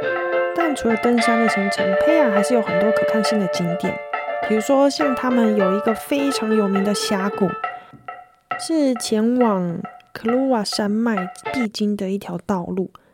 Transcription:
0.01 0.17 A4 medium
0.01 0.68 C5 medium
0.01 0.17 C5 medium
0.01 0.16 F5 medium
0.01 bombo low medium
0.07 0.71 F4 medium
0.16 0.31 C5 soft
0.16 0.31 F5 medium
0.16 bombo rim medium
0.32 0.59 A4 medium
0.32 0.60 C5 medium
0.32 0.61 F5 medium
0.60 0.75 A4 medium
0.60 0.75 C5 medium
0.60 0.74 F5 medium
0.60 bombo rim medium
0.75 0.91 C5 soft
0.75 0.89 F5 medium
0.89 1.18 A4 medium
0.89 1.19 D5 medium
0.89 1.20 F5 medium
0.89 bombo low medium
1.04 bombo rim medium
1.18 1.34 A4 medium
1.18 1.34 D5 medium
1.18 1.75 D5 loud
1.18 1.73 F5 loud
1.18 1.33 F5 medium
1.18 bombo rim soft
1.34 1.47 D5 soft
1.34 1.48 F5 medium
1.48 1.77 A4 medium
1.48 1.77 D5 medium
1.48 1.78 F5 medium
1.48 bombo rim medium
1.64 bombo rim soft
1.77 2.61 A4 medium
1.77 1.93 A4 medium
1.77 2.62 D5 medium
1.77 1.92 D5 medium
1.77 1.91 F5 medium
1.77 bombo low medium
1.92 2.08 D5 soft
1.92 2.07 F5 medium
1.92 bombo rim soft
2.08 2.35 A4 medium
2.08 2.36 D5 medium
2.08 2.37 F5 medium
2.36 2.51 A4 medium
2.36 2.51 D5 medium
2.36 2.50 F5 medium
2.36 bombo rim medium
2.52 2.65 D5 soft
2.52 2.66 F5 medium
2.66 3.79 A4 medium
2.66 2.95 A4 medium
2.66 3.79 D5 loud
2.66 2.95 D5 medium
2.66 2.96 F5 medium
2.66 bombo rim soft
2.66 bombo low medium
2.81 bombo rim soft
2.96 3.11 A4 medium
2.96 3.09 D5 medium
2.96 3.08 F5 medium
3.10 3.23 D5 soft
3.10 3.24 F5 soft
3.24 3.53 A4 medium
3.24 3.54 D5 medium
3.24 3.54 F5 medium
3.24 bombo rim medium
3.54 3.69 A4 medium
3.54 3.69 D5 medium
3.54 3.68 F5 medium
3.54 bombo low medium
3.69 3.83 D5 medium
3.69 3.83 F5 medium
3.83 4.12 A4 medium
3.83 4.12 D5 medium
3.83 4.13 F5 medium
4.13 4.28 A4 medium
4.13 4.28 D5 medium
4.13 4.26 F5 medium
4.13 bombo rim medium
4.27 4.42 D5 soft
4.27 4.41 F5 medium
4.27 bombo rim soft
4.42 4.97 D5 medium
4.42 4.97 F5 medium
4.42 bombo low medium
4.57 bombo rim soft
5.01 5.29 A4 medium
5.01 5.30 D5 medium
5.01 bombo rim medium
5.01 bombo low medium
5.30 5.58 F4 medium
5.30 5.59 C5 medium
5.30 bombo rim soft
5.44 bombo rim soft
5.58 6.14 A4 medium
5.58 6.20 D5 medium
5.58 bombo low medium
5.73 bombo rim soft
5.88 bombo rim medium
6.17 6.26 F4 medium
6.17 6.25 A4 medium
6.17 bombo low medium
6.27 6.33 A4 medium
6.32 6.41 A4 soft
6.32 bombo rim soft
6.43 6.49 A4 soft
6.51 6.57 A4 medium
6.58 6.64 A4 soft
6.66 6.72 A4 soft
6.73 6.79 A4 soft
6.73 bombo rim medium
6.73 bombo low medium
6.80 6.85 A4 soft
6.86 6.93 A4 soft
6.94 7.01 A4 soft
7.02 7.08 A4 soft
7.02 bombo rim soft
7.09 7.16 A4 soft
7.17 7.24 A4 soft
7.17 bombo rim soft
7.26 7.32 A4 soft
7.33 7.39 A4 soft
7.33 bombo low medium
7.40 7.47 A4 medium
7.48 7.55 A4 medium
7.48 bombo rim soft
7.64 bombo rim medium
7.93 bombo low medium
8.08 bombo rim soft
8.51 bombo rim medium
8.51 bombo low medium
8.81 bombo rim soft
8.96 bombo rim soft
9.11 bombo low medium
9.26 bombo rim soft
9.41 bombo rim soft
9.70 bombo rim soft
9.70 bombo low soft
9.85 bombo rim soft
10.28 bombo rim medium
10.28 bombo low medium
10.72 bombo rim soft
10.87 bombo low medium
11.17 bombo rim medium
11.45 11.65 A4 medium
11.45 11.65 D5 medium
11.45 11.65 F5 medium
11.45 bombo rim soft
11.45 bombo low medium
11.61 bombo rim soft

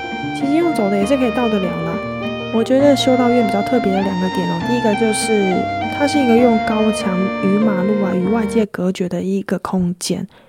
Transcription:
0.00 0.99 D2 soft
0.00 0.35 F4 soft
0.00 1.05 A4 soft
0.00 0.61 A#4 soft
0.00 0.41 G5 medium
0.11 0.19 A#3 soft
0.23 0.55 D3 soft
0.41 0.49 A#3 soft
0.41 0.75 F4 soft
0.41 1.05 F5 medium
0.61 0.94 A#4 soft
0.72 0.80 A#3 soft
0.81 1.02 F4 soft
1.01 2.77 D#2 medium
1.01 1.09 A#3 soft
1.01 1.65 D#5 medium
1.23 1.55 A#4 soft
1.32 1.40 A#3 soft
1.43 1.63 A4 soft
1.61 1.70 A#3 soft
1.61 1.94 A#4 soft
1.61 2.24 D5 medium
1.81 2.14 G4 soft
1.92 2.00 A#3 soft
2.02 2.34 A#2 soft
2.21 2.31 A#3 soft
2.21 2.53 G4 soft
2.21 2.52 D#5 medium
2.40 2.73 A#4 soft
2.52 2.60 A#3 soft
2.60 2.81 G4 soft
2.79 4.57 A#1 medium
2.79 2.88 C4 soft
2.79 4.03 F5 medium
2.99 3.32 A#4 soft
3.12 3.20 C4 medium
3.20 3.41 A4 soft
3.39 3.48 C4 medium
3.39 3.73 A#4 soft
3.61 3.94 D4 soft
3.73 3.81 C4 medium
3.82 4.14 F2 soft
4.01 4.10 C4 medium
4.01 4.34 D4 medium
4.01 4.62 A#5 medium
4.21 4.54 A#4 soft
4.32 4.40 C4 medium
4.42 4.62 D4 soft
4.61 6.37 C2 medium
4.61 4.70 A#3 medium
4.61 4.95 A5 medium
4.81 5.14 A#4 soft
4.92 5.00 A#3 medium
4.92 5.53 G5 medium
5.01 5.22 A4 soft
5.21 5.29 A#3 medium
5.21 5.53 A#4 soft
5.41 5.73 D#4 soft
5.52 5.61 A#3 soft
5.52 5.83 F5 medium
5.60 5.93 G2 soft
5.80 5.91 A#3 medium
5.80 6.13 D#4 medium
5.80 6.39 G5 medium
6.00 6.33 A#4 medium
6.13 6.21 A#3 medium
6.19 6.40 D#4 medium
6.38 8.19 D2 medium
6.38 6.73 F5 medium
6.44 6.99 A#3 medium
6.58 6.92 A#4 soft
6.71 7.03 D#5 medium
6.79 7.01 A4 soft
7.00 7.62 A#3 medium
7.00 7.34 A#4 soft
7.00 7.64 D5 medium
7.21 7.54 F4 soft
7.42 7.75 D3 soft
7.63 8.24 A#3 medium
7.63 7.96 F4 soft
7.63 8.23 C5 medium
7.83 8.16 A#4 soft
8.04 8.25 F4 soft
8.24 8.64 D#2 medium
8.24 8.64 G3 medium
8.24 8.64 A#4 medium
8.46 8.64 A#4 soft

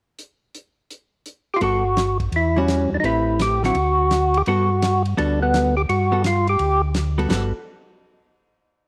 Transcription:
0.19 closed hi-hat soft
0.55 closed hi-hat medium
0.91 closed hi-hat soft
1.26 closed hi-hat soft
1.54 1.61 F4 medium
1.54 1.59 G4 medium
1.61 2.29 G1 medium
1.61 1.82 G3 soft
1.61 1.82 B3 soft
1.61 1.83 F#4 soft
1.61 2.18 F#4 medium
1.61 1.83 A4 soft
1.61 ride soft
1.97 snare medium
1.97 hi-hat pedal soft
1.97 ride soft
2.20 kick soft
2.20 ride soft
2.32 2.87 E2 medium
2.32 ride soft
2.36 2.58 E4 medium
2.56 3.02 E3 medium
2.56 3.02 G3 medium
2.56 2.90 C#4 medium
2.56 3.02 F#4 medium
2.68 snare medium
2.68 hi-hat pedal soft
2.68 ride medium
2.92 2.98 E2 soft
2.92 2.97 D4 medium
3.00 3.71 A1 medium
3.00 3.58 A3 soft
3.00 3.58 C4 soft
3.00 3.04 D#4 medium
3.00 ride soft
3.05 3.42 E4 medium
3.05 3.59 G4 soft
3.05 3.59 B4 soft
3.39 3.63 G4 medium
3.39 snare medium
3.39 hi-hat pedal soft
3.39 ride medium
3.63 3.74 D3 soft
3.63 3.75 F#3 medium
3.63 3.75 C4 medium
3.63 3.75 E4 medium
3.63 4.38 F#4 medium
3.63 snare soft
3.75 4.43 D2 medium
3.75 ride soft
4.11 snare medium
4.11 hi-hat pedal soft
4.11 ride medium
4.34 4.42 G4 medium
4.34 ride soft
4.46 5.15 G2 medium
4.46 4.68 G3 soft
4.46 4.68 B3 medium
4.46 5.02 F#4 medium
4.46 4.69 F#4 medium
4.46 4.69 A4 soft
4.46 ride soft
4.82 snare medium
4.82 hi-hat pedal soft
4.82 ride medium
5.05 ride soft
5.17 5.86 D2 medium
5.17 5.72 G3 medium
5.17 5.72 B3 medium
5.17 5.40 D4 medium
5.17 5.72 F#4 medium
5.17 5.72 A4 medium
5.17 ride soft
5.42 5.75 B3 medium
5.54 snare medium
5.54 hi-hat pedal medium
5.54 ride medium
5.77 5.82 G4 medium
5.89 6.57 G2 medium
5.89 6.22 F#4 medium
5.89 ride soft
6.12 6.23 G3 soft
6.12 6.23 B3 soft
6.12 6.23 F#4 medium
6.12 6.24 A4 medium
6.24 6.47 F4 medium
6.24 snare medium
6.24 hi-hat pedal soft
6.24 ride medium
6.47 6.82 G4 medium
6.47 ride soft
6.59 7.27 D2 medium
6.59 ride soft
6.94 snare medium
6.94 hi-hat pedal soft
6.94 ride medium
7.18 7.28 G3 soft
7.18 7.28 B3 soft
7.18 7.29 F#4 soft
7.18 7.29 A4 soft
7.18 ride soft
7.29 7.52 G1 medium
7.29 7.51 G3 medium
7.29 7.51 B3 medium
7.29 7.51 F#4 medium
7.29 7.52 A4 medium
7.29 snare medium
7.29 crash medium

